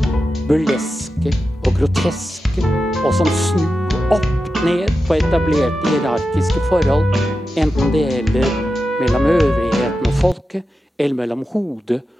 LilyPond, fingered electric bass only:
\new Staff \with { instrumentName = "Fingered electric bass" } { \clef bass \time 4/4 \key d \major \tempo 4 = 93 d,4 r8. e,16 r8 fis,8. r8. | fis,,16 r8 fis,4~ fis,16 b,,8 c,16 r8. dis,8 | e,4 r8. fis,16 r8 g,8. r8. | a,,16 r8 a,4~ a,16 a,8 a,,16 r8. cis,8 | }